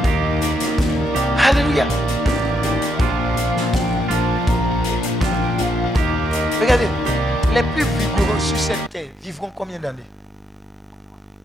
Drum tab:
HH |x-xxx-x-x-xxx-xx|x-x-x-x-x-xxx-x-|x-xxx-x-x-xxx-xx|
SD |---oo-------o---|---oo-------o---|----o-------o---|
BD |o---o---o---o---|o---o---o---o---|o---o---o---o---|